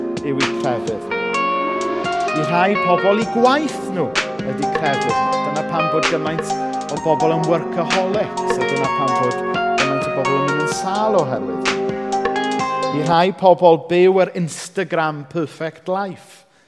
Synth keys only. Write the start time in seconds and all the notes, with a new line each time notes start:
3.22 G5
3.45 C5
4.39 G#3
4.63 G5
5.09 G5
5.33 C5
6.26 G#3
6.50 G5
6.97 A#5
7.20 F#5
8.13 F#3
8.37 A#5
8.84 A#5
9.08 F#5
10.01 F#3
10.25 A#5
10.71 G5
10.95 C5
11.89 G#3
12.13 G5
12.60 G5
12.83 C5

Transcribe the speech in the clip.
yw eu crefydd nhw. I rhai pobl, i gwaith nhw ydy crefydd nhw. Dyna pam bod gymaint o bobl yn workaholics a dyna pam fod gymaint o bobl yn mynd yn sal oherwydd hynny. I rhai pobl byw yr Instagram perfect life